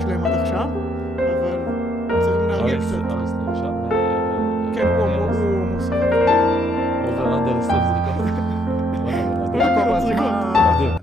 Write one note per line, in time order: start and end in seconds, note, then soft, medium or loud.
0.00 2.08 E2 soft
0.00 0.56 A#3 soft
0.00 0.26 G5 medium
0.25 1.02 C4 soft
0.25 1.19 E5 medium
0.75 1.48 G4 soft
1.18 1.94 C4 soft
1.18 2.11 C5 medium
1.67 2.12 A#3 soft
2.09 4.78 F2 soft
2.09 3.91 A#4 medium
2.59 3.30 A3 soft
3.04 3.75 C4 soft
3.47 4.19 F4 soft
3.91 4.65 C4 soft
3.91 4.81 A4 medium
4.38 4.83 A3 soft
4.79 7.67 F2 soft
4.79 5.90 C5 medium
5.28 6.09 A#3 soft
5.79 6.59 C4 soft
5.92 6.01 D5 medium
6.02 6.11 C5 medium
6.12 6.21 A#4 medium
6.21 6.30 C5 medium
6.27 7.06 E4 soft
6.27 7.71 A5 medium
6.77 7.53 C4 soft
7.25 7.72 A#3 soft
7.69 10.52 F2 soft
7.69 9.61 G5 medium
8.19 8.95 A3 soft
8.67 9.43 C4 soft
9.13 9.91 F4 soft
9.60 10.39 C4 soft
9.60 10.56 F5 medium
10.11 10.58 A3 soft
10.55 10.97 E2 soft
10.55 10.97 A5 loud